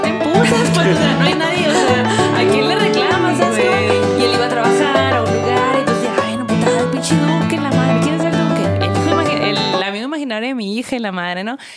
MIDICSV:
0, 0, Header, 1, 4, 480
1, 0, Start_track
1, 0, Tempo, 307377
1, 48, Time_signature, 4, 2, 24, 8
1, 15344, End_track
2, 0, Start_track
2, 0, Title_t, "Resonator guitar played with a steel bar"
2, 0, Program_c, 0, 25
2, 52, Note_on_c, 0, 75, 90
2, 308, Note_off_c, 0, 75, 0
2, 317, Note_on_c, 0, 76, 100
2, 524, Note_off_c, 0, 76, 0
2, 531, Note_on_c, 0, 79, 101
2, 690, Note_off_c, 0, 79, 0
2, 15344, End_track
3, 0, Start_track
3, 0, Title_t, "Five-string banjo"
3, 0, Program_c, 1, 105
3, 52, Note_on_c, 1, 57, 81
3, 319, Note_on_c, 1, 64, 60
3, 533, Note_on_c, 1, 69, 55
3, 743, Note_off_c, 1, 57, 0
3, 798, Note_on_c, 1, 57, 71
3, 968, Note_off_c, 1, 64, 0
3, 1014, Note_on_c, 1, 64, 63
3, 1223, Note_off_c, 1, 69, 0
3, 1280, Note_on_c, 1, 69, 60
3, 1448, Note_off_c, 1, 57, 0
3, 1478, Note_off_c, 1, 64, 0
3, 1497, Note_on_c, 1, 64, 64
3, 1757, Note_on_c, 1, 61, 68
3, 1929, Note_off_c, 1, 69, 0
3, 1969, Note_off_c, 1, 64, 0
3, 1970, Note_off_c, 1, 61, 0
3, 1975, Note_on_c, 1, 66, 73
3, 2237, Note_on_c, 1, 62, 58
3, 2452, Note_on_c, 1, 57, 51
3, 2723, Note_off_c, 1, 66, 0
3, 2730, Note_on_c, 1, 66, 86
3, 2922, Note_off_c, 1, 66, 0
3, 2928, Note_on_c, 1, 71, 104
3, 3143, Note_off_c, 1, 57, 0
3, 3176, Note_off_c, 1, 71, 0
3, 3197, Note_on_c, 1, 69, 94
3, 3414, Note_on_c, 1, 66, 84
3, 3417, Note_off_c, 1, 69, 0
3, 3677, Note_on_c, 1, 69, 64
3, 3895, Note_on_c, 1, 57, 74
3, 4105, Note_off_c, 1, 66, 0
3, 4154, Note_on_c, 1, 66, 58
3, 4328, Note_off_c, 1, 69, 0
3, 4373, Note_on_c, 1, 69, 57
3, 4424, Note_off_c, 1, 62, 0
3, 4585, Note_off_c, 1, 57, 0
3, 4637, Note_on_c, 1, 62, 65
3, 4806, Note_off_c, 1, 66, 0
3, 4833, Note_off_c, 1, 69, 0
3, 4851, Note_on_c, 1, 69, 87
3, 5115, Note_on_c, 1, 57, 56
3, 5336, Note_on_c, 1, 73, 106
3, 5345, Note_off_c, 1, 69, 0
3, 5383, Note_off_c, 1, 62, 0
3, 5606, Note_off_c, 1, 73, 0
3, 5607, Note_on_c, 1, 71, 97
3, 5767, Note_off_c, 1, 57, 0
3, 5809, Note_on_c, 1, 67, 62
3, 6048, Note_off_c, 1, 71, 0
3, 6085, Note_on_c, 1, 71, 96
3, 6289, Note_on_c, 1, 59, 54
3, 6549, Note_off_c, 1, 71, 0
3, 6556, Note_on_c, 1, 62, 62
3, 6764, Note_off_c, 1, 67, 0
3, 6770, Note_on_c, 1, 67, 63
3, 6982, Note_off_c, 1, 59, 0
3, 7038, Note_on_c, 1, 59, 64
3, 7207, Note_off_c, 1, 62, 0
3, 7231, Note_off_c, 1, 67, 0
3, 7249, Note_on_c, 1, 67, 62
3, 7520, Note_on_c, 1, 69, 60
3, 7688, Note_off_c, 1, 59, 0
3, 7722, Note_off_c, 1, 67, 0
3, 7728, Note_on_c, 1, 76, 103
3, 7980, Note_off_c, 1, 76, 0
3, 7987, Note_on_c, 1, 74, 105
3, 8169, Note_off_c, 1, 69, 0
3, 8215, Note_on_c, 1, 59, 55
3, 8479, Note_on_c, 1, 62, 62
3, 8685, Note_off_c, 1, 74, 0
3, 8691, Note_on_c, 1, 71, 94
3, 8905, Note_off_c, 1, 59, 0
3, 8952, Note_off_c, 1, 71, 0
3, 8959, Note_on_c, 1, 73, 89
3, 9129, Note_off_c, 1, 62, 0
3, 9165, Note_off_c, 1, 73, 0
3, 9171, Note_on_c, 1, 74, 93
3, 9440, Note_on_c, 1, 69, 61
3, 9643, Note_off_c, 1, 74, 0
3, 9649, Note_on_c, 1, 73, 100
3, 9652, Note_off_c, 1, 69, 0
3, 10134, Note_on_c, 1, 57, 55
3, 10400, Note_off_c, 1, 73, 0
3, 10406, Note_on_c, 1, 71, 94
3, 10613, Note_on_c, 1, 61, 63
3, 10824, Note_off_c, 1, 57, 0
3, 10871, Note_off_c, 1, 71, 0
3, 10877, Note_on_c, 1, 64, 57
3, 11092, Note_on_c, 1, 69, 64
3, 11303, Note_off_c, 1, 61, 0
3, 11345, Note_off_c, 1, 69, 0
3, 11364, Note_on_c, 1, 69, 78
3, 11527, Note_off_c, 1, 64, 0
3, 11568, Note_on_c, 1, 57, 73
3, 11832, Note_on_c, 1, 61, 63
3, 12051, Note_on_c, 1, 64, 51
3, 12261, Note_off_c, 1, 57, 0
3, 12313, Note_on_c, 1, 57, 72
3, 12471, Note_off_c, 1, 69, 0
3, 12485, Note_off_c, 1, 61, 0
3, 12534, Note_on_c, 1, 61, 59
3, 12742, Note_off_c, 1, 64, 0
3, 12801, Note_on_c, 1, 64, 62
3, 12965, Note_off_c, 1, 57, 0
3, 13013, Note_on_c, 1, 69, 63
3, 13224, Note_off_c, 1, 61, 0
3, 13260, Note_off_c, 1, 64, 0
3, 13279, Note_on_c, 1, 64, 60
3, 13491, Note_off_c, 1, 64, 0
3, 13491, Note_off_c, 1, 69, 0
3, 13493, Note_on_c, 1, 55, 73
3, 13760, Note_on_c, 1, 67, 64
3, 13975, Note_on_c, 1, 59, 62
3, 14183, Note_off_c, 1, 55, 0
3, 14229, Note_off_c, 1, 67, 0
3, 14235, Note_on_c, 1, 74, 85
3, 14455, Note_on_c, 1, 62, 63
3, 14664, Note_off_c, 1, 59, 0
3, 14711, Note_off_c, 1, 74, 0
3, 14717, Note_on_c, 1, 67, 61
3, 14935, Note_on_c, 1, 69, 65
3, 15144, Note_off_c, 1, 62, 0
3, 15202, Note_on_c, 1, 73, 86
3, 15344, Note_off_c, 1, 67, 0
3, 15344, Note_off_c, 1, 69, 0
3, 15344, Note_off_c, 1, 73, 0
3, 15344, End_track
4, 0, Start_track
4, 0, Title_t, "Steel-string acoustic guitar"
4, 0, Program_c, 2, 25
4, 59, Note_on_c, 2, 45, 80
4, 527, Note_on_c, 2, 52, 86
4, 540, Note_on_c, 2, 57, 99
4, 547, Note_on_c, 2, 61, 87
4, 552, Note_on_c, 2, 64, 86
4, 762, Note_off_c, 2, 64, 0
4, 781, Note_on_c, 2, 64, 63
4, 783, Note_off_c, 2, 52, 0
4, 790, Note_off_c, 2, 57, 0
4, 793, Note_off_c, 2, 61, 0
4, 812, Note_on_c, 2, 61, 52
4, 971, Note_off_c, 2, 45, 0
4, 993, Note_off_c, 2, 64, 0
4, 1009, Note_off_c, 2, 61, 0
4, 1011, Note_on_c, 2, 40, 103
4, 1486, Note_on_c, 2, 52, 90
4, 1494, Note_on_c, 2, 57, 89
4, 1504, Note_on_c, 2, 61, 93
4, 1506, Note_on_c, 2, 64, 91
4, 1727, Note_off_c, 2, 64, 0
4, 1742, Note_off_c, 2, 52, 0
4, 1746, Note_off_c, 2, 57, 0
4, 1746, Note_on_c, 2, 64, 69
4, 1751, Note_off_c, 2, 61, 0
4, 1773, Note_on_c, 2, 61, 49
4, 1927, Note_off_c, 2, 40, 0
4, 1956, Note_off_c, 2, 64, 0
4, 1962, Note_on_c, 2, 50, 76
4, 1969, Note_off_c, 2, 61, 0
4, 2423, Note_off_c, 2, 50, 0
4, 2441, Note_on_c, 2, 50, 80
4, 2457, Note_on_c, 2, 57, 84
4, 2464, Note_on_c, 2, 62, 83
4, 2469, Note_on_c, 2, 66, 81
4, 2697, Note_off_c, 2, 66, 0
4, 2700, Note_off_c, 2, 50, 0
4, 2708, Note_off_c, 2, 57, 0
4, 2711, Note_off_c, 2, 62, 0
4, 2716, Note_on_c, 2, 66, 65
4, 2742, Note_on_c, 2, 62, 48
4, 2921, Note_off_c, 2, 66, 0
4, 2934, Note_off_c, 2, 62, 0
4, 2934, Note_on_c, 2, 45, 96
4, 3404, Note_on_c, 2, 50, 86
4, 3418, Note_on_c, 2, 57, 87
4, 3425, Note_on_c, 2, 62, 83
4, 3429, Note_on_c, 2, 66, 88
4, 3653, Note_off_c, 2, 66, 0
4, 3662, Note_off_c, 2, 50, 0
4, 3668, Note_off_c, 2, 57, 0
4, 3672, Note_off_c, 2, 62, 0
4, 3672, Note_on_c, 2, 66, 64
4, 3699, Note_on_c, 2, 62, 58
4, 3849, Note_off_c, 2, 45, 0
4, 3879, Note_off_c, 2, 66, 0
4, 3885, Note_on_c, 2, 50, 89
4, 3893, Note_off_c, 2, 62, 0
4, 4340, Note_off_c, 2, 50, 0
4, 4358, Note_on_c, 2, 50, 78
4, 4366, Note_on_c, 2, 57, 82
4, 4375, Note_on_c, 2, 62, 83
4, 4385, Note_on_c, 2, 66, 96
4, 4610, Note_off_c, 2, 66, 0
4, 4619, Note_off_c, 2, 50, 0
4, 4623, Note_off_c, 2, 57, 0
4, 4627, Note_off_c, 2, 62, 0
4, 4628, Note_on_c, 2, 66, 54
4, 4656, Note_on_c, 2, 62, 52
4, 4837, Note_off_c, 2, 66, 0
4, 4851, Note_off_c, 2, 62, 0
4, 4854, Note_on_c, 2, 47, 85
4, 5310, Note_off_c, 2, 47, 0
4, 5337, Note_on_c, 2, 45, 82
4, 5792, Note_off_c, 2, 45, 0
4, 5808, Note_on_c, 2, 43, 90
4, 6279, Note_on_c, 2, 50, 86
4, 6290, Note_on_c, 2, 55, 84
4, 6295, Note_on_c, 2, 59, 90
4, 6305, Note_on_c, 2, 67, 102
4, 6531, Note_off_c, 2, 67, 0
4, 6539, Note_off_c, 2, 50, 0
4, 6545, Note_off_c, 2, 55, 0
4, 6547, Note_off_c, 2, 59, 0
4, 6550, Note_on_c, 2, 67, 59
4, 6572, Note_on_c, 2, 59, 46
4, 6726, Note_off_c, 2, 43, 0
4, 6758, Note_off_c, 2, 67, 0
4, 6769, Note_off_c, 2, 59, 0
4, 6776, Note_on_c, 2, 50, 98
4, 7228, Note_off_c, 2, 50, 0
4, 7247, Note_on_c, 2, 50, 92
4, 7258, Note_on_c, 2, 55, 100
4, 7264, Note_on_c, 2, 59, 92
4, 7270, Note_on_c, 2, 67, 86
4, 7499, Note_off_c, 2, 67, 0
4, 7503, Note_off_c, 2, 50, 0
4, 7509, Note_off_c, 2, 55, 0
4, 7512, Note_off_c, 2, 59, 0
4, 7518, Note_on_c, 2, 67, 63
4, 7545, Note_on_c, 2, 59, 54
4, 7722, Note_off_c, 2, 67, 0
4, 7736, Note_off_c, 2, 59, 0
4, 7742, Note_on_c, 2, 43, 80
4, 8210, Note_on_c, 2, 50, 90
4, 8220, Note_on_c, 2, 55, 78
4, 8231, Note_on_c, 2, 59, 89
4, 8239, Note_on_c, 2, 67, 106
4, 8653, Note_off_c, 2, 43, 0
4, 8668, Note_off_c, 2, 50, 0
4, 8673, Note_off_c, 2, 55, 0
4, 8679, Note_off_c, 2, 59, 0
4, 8683, Note_off_c, 2, 67, 0
4, 8694, Note_on_c, 2, 50, 91
4, 9148, Note_off_c, 2, 50, 0
4, 9166, Note_on_c, 2, 50, 76
4, 9178, Note_on_c, 2, 55, 84
4, 9187, Note_on_c, 2, 59, 84
4, 9189, Note_on_c, 2, 67, 91
4, 9413, Note_off_c, 2, 67, 0
4, 9423, Note_off_c, 2, 50, 0
4, 9429, Note_off_c, 2, 55, 0
4, 9432, Note_on_c, 2, 67, 61
4, 9433, Note_off_c, 2, 59, 0
4, 9454, Note_on_c, 2, 59, 52
4, 9639, Note_off_c, 2, 67, 0
4, 9646, Note_on_c, 2, 45, 87
4, 9650, Note_off_c, 2, 59, 0
4, 10124, Note_on_c, 2, 52, 82
4, 10134, Note_on_c, 2, 57, 88
4, 10140, Note_on_c, 2, 61, 98
4, 10151, Note_on_c, 2, 64, 94
4, 10372, Note_off_c, 2, 64, 0
4, 10382, Note_off_c, 2, 52, 0
4, 10386, Note_off_c, 2, 57, 0
4, 10390, Note_off_c, 2, 61, 0
4, 10391, Note_on_c, 2, 64, 62
4, 10413, Note_on_c, 2, 61, 49
4, 10565, Note_off_c, 2, 45, 0
4, 10599, Note_off_c, 2, 64, 0
4, 10604, Note_on_c, 2, 40, 97
4, 10610, Note_off_c, 2, 61, 0
4, 11082, Note_on_c, 2, 52, 83
4, 11097, Note_on_c, 2, 57, 82
4, 11103, Note_on_c, 2, 61, 91
4, 11113, Note_on_c, 2, 64, 101
4, 11523, Note_off_c, 2, 40, 0
4, 11544, Note_off_c, 2, 52, 0
4, 11551, Note_off_c, 2, 57, 0
4, 11554, Note_off_c, 2, 61, 0
4, 11560, Note_off_c, 2, 64, 0
4, 11578, Note_on_c, 2, 45, 80
4, 12047, Note_on_c, 2, 52, 85
4, 12061, Note_on_c, 2, 57, 86
4, 12065, Note_on_c, 2, 61, 91
4, 12076, Note_on_c, 2, 64, 99
4, 12490, Note_off_c, 2, 45, 0
4, 12506, Note_off_c, 2, 52, 0
4, 12513, Note_off_c, 2, 57, 0
4, 12515, Note_off_c, 2, 61, 0
4, 12521, Note_off_c, 2, 64, 0
4, 12522, Note_on_c, 2, 40, 108
4, 12991, Note_on_c, 2, 52, 78
4, 13001, Note_on_c, 2, 57, 95
4, 13005, Note_on_c, 2, 61, 86
4, 13015, Note_on_c, 2, 64, 92
4, 13240, Note_off_c, 2, 64, 0
4, 13255, Note_off_c, 2, 52, 0
4, 13259, Note_on_c, 2, 64, 65
4, 13260, Note_off_c, 2, 57, 0
4, 13262, Note_off_c, 2, 61, 0
4, 13289, Note_on_c, 2, 61, 55
4, 13442, Note_off_c, 2, 40, 0
4, 13472, Note_off_c, 2, 64, 0
4, 13486, Note_on_c, 2, 43, 83
4, 13487, Note_off_c, 2, 61, 0
4, 13967, Note_on_c, 2, 50, 82
4, 13978, Note_on_c, 2, 55, 85
4, 13985, Note_on_c, 2, 59, 93
4, 13993, Note_on_c, 2, 67, 102
4, 14211, Note_off_c, 2, 67, 0
4, 14223, Note_off_c, 2, 50, 0
4, 14228, Note_off_c, 2, 55, 0
4, 14230, Note_on_c, 2, 67, 61
4, 14231, Note_off_c, 2, 59, 0
4, 14258, Note_on_c, 2, 59, 43
4, 14404, Note_off_c, 2, 43, 0
4, 14437, Note_off_c, 2, 67, 0
4, 14452, Note_off_c, 2, 59, 0
4, 14452, Note_on_c, 2, 50, 102
4, 14902, Note_off_c, 2, 50, 0
4, 14921, Note_on_c, 2, 50, 81
4, 14930, Note_on_c, 2, 55, 87
4, 14941, Note_on_c, 2, 59, 99
4, 14944, Note_on_c, 2, 67, 97
4, 15166, Note_off_c, 2, 67, 0
4, 15179, Note_off_c, 2, 50, 0
4, 15184, Note_off_c, 2, 55, 0
4, 15185, Note_on_c, 2, 67, 71
4, 15189, Note_off_c, 2, 59, 0
4, 15208, Note_on_c, 2, 59, 58
4, 15344, Note_off_c, 2, 59, 0
4, 15344, Note_off_c, 2, 67, 0
4, 15344, End_track
0, 0, End_of_file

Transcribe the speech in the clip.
te emputas? Pues, o sea, no hay nadie, o sea, ¿a quién le reclamas? ¿Sabes Y él iba a trabajar a un lugar y entonces llegaba bien emputado, de pinche duque, la madre. ¿Quién es el duque? El hijo, el amigo imaginario de mi hija y la madre, ¿no?